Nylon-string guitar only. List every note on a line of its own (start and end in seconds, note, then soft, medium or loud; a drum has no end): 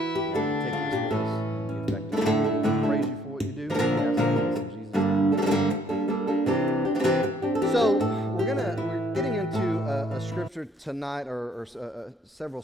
0.00 0.34 E3 medium
0.00 0.34 E4 medium
0.15 0.34 G4 medium
0.34 0.91 D3 medium
0.34 0.73 A3 medium
0.34 0.92 A4 loud
0.73 0.92 C#3 medium
0.73 1.11 F4 medium
0.92 1.10 A#2 medium
0.92 1.11 G4 medium
1.10 1.85 A2 medium
1.10 2.12 E3 medium
1.10 1.68 C#4 soft
1.10 1.86 E4 medium
1.10 1.87 A4 medium
1.69 1.85 C#4 medium
1.88 muted nylon-string guitar stroke medium
2.12 2.15 D3 soft
2.12 2.16 A3 medium
2.12 2.16 D4 medium
2.12 2.16 E4 medium
2.12 2.16 A4 medium
2.16 2.20 D3 medium
2.16 2.20 A3 medium
2.16 2.20 D4 medium
2.16 2.21 E4 medium
2.16 2.21 A4 medium
2.21 2.25 D3 medium
2.21 2.25 A3 medium
2.21 2.25 D4 medium
2.21 2.25 E4 medium
2.21 2.25 A4 medium
2.25 2.44 A2 medium
2.25 2.44 D3 medium
2.25 2.44 A3 medium
2.25 2.44 D4 medium
2.25 2.44 E4 medium
2.25 2.43 A4 loud
2.44 2.63 A3 soft
2.44 2.64 D4 soft
2.44 2.64 E4 medium
2.44 2.63 A4 medium
2.63 2.82 A2 medium
2.63 2.82 D3 medium
2.63 2.83 A3 medium
2.63 2.83 D4 medium
2.63 2.83 E4 medium
2.63 2.82 A4 medium
2.83 3.02 A3 soft
2.83 3.02 D4 soft
2.83 3.02 E4 medium
2.83 3.01 A4 medium
3.02 muted nylon-string guitar stroke medium
3.40 muted nylon-string guitar stroke medium
3.70 3.73 D3 medium
3.70 3.73 F3 medium
3.70 3.74 A#3 medium
3.70 3.74 D4 medium
3.70 3.74 A#4 medium
3.74 3.78 D3 medium
3.74 3.78 F3 medium
3.74 3.78 A#3 medium
3.74 3.78 D4 medium
3.74 3.79 A#4 medium
3.79 3.97 A#2 medium
3.79 3.97 D3 medium
3.79 3.97 F3 medium
3.79 3.97 A#3 medium
3.79 3.97 D4 medium
3.79 3.96 A#4 medium
3.97 4.17 F3 soft
3.97 4.17 A#3 medium
3.97 4.17 D4 medium
3.97 4.16 A#4 medium
4.17 4.36 A#2 medium
4.17 4.36 D3 medium
4.17 4.36 F3 medium
4.17 4.36 A#3 medium
4.17 4.36 D4 medium
4.17 4.35 A#4 loud
4.36 4.55 F3 soft
4.36 4.55 A#3 soft
4.36 4.55 D4 medium
4.36 4.55 A#4 medium
4.56 muted nylon-string guitar stroke medium
4.93 5.31 G2 medium
4.93 5.31 D3 medium
4.93 5.32 G3 medium
4.93 5.32 A#3 medium
4.93 5.32 D4 medium
4.93 5.31 A4 medium
5.32 5.37 G3 soft
5.32 5.37 A#3 medium
5.32 5.37 D4 medium
5.32 5.37 A4 medium
5.37 5.41 D3 medium
5.37 5.41 G3 medium
5.37 5.41 A#3 medium
5.37 5.42 D4 medium
5.37 5.42 A4 medium
5.42 5.45 D3 medium
5.42 5.46 G3 medium
5.42 5.46 A#3 medium
5.42 5.46 D4 medium
5.42 5.46 A4 medium
5.46 5.50 D3 medium
5.46 5.50 G3 medium
5.46 5.50 A#3 medium
5.46 5.51 D4 medium
5.46 5.51 A4 medium
5.51 5.69 G2 medium
5.51 5.69 D3 medium
5.51 5.70 G3 loud
5.51 5.70 A#3 loud
5.51 5.70 D4 loud
5.51 5.70 A4 medium
5.70 muted nylon-string guitar stroke medium
5.89 6.07 G3 medium
5.89 6.07 A#3 medium
5.89 6.08 D4 medium
5.89 6.08 A4 medium
6.08 6.27 G3 medium
6.08 6.27 A#3 medium
6.08 6.27 D4 medium
6.08 6.26 A4 medium
6.27 6.47 G3 soft
6.27 6.47 A#3 medium
6.27 6.46 D4 medium
6.27 6.46 A4 medium
6.46 6.84 C3 medium
6.46 6.84 E3 medium
6.46 6.85 C4 medium
6.46 6.85 D4 medium
6.46 6.84 G4 medium
6.85 6.94 C4 soft
6.85 6.94 D4 medium
6.85 6.95 G4 medium
6.95 6.98 E3 medium
6.95 6.99 C4 medium
6.95 6.99 D4 medium
6.95 6.99 G4 medium
6.99 7.03 E3 medium
6.99 7.03 C4 medium
6.99 7.04 D4 medium
6.99 7.04 G4 medium
7.04 7.22 C3 medium
7.04 7.22 E3 medium
7.04 7.23 C4 loud
7.04 7.23 D4 medium
7.04 7.23 G4 loud
7.23 muted nylon-string guitar stroke medium
7.42 7.61 C4 soft
7.42 7.61 D4 medium
7.42 7.55 G4 medium
7.55 7.81 A4 medium
7.61 7.80 E3 medium
7.61 7.80 C4 medium
7.61 7.81 D4 medium
7.61 7.80 G4 loud
7.81 8.00 C4 soft
7.81 8.00 D4 medium
7.81 7.99 G4 medium
8.00 9.51 A2 medium
8.00 8.77 A4 loud
8.39 8.58 G4 loud
8.57 9.13 E3 medium
8.57 8.77 F4 medium
8.77 9.16 E4 medium
9.15 9.51 E3 medium
9.15 9.92 G4 loud
9.53 10.49 A2 medium
9.53 10.31 A4 medium
10.11 10.49 E3 medium
10.32 10.49 E4 medium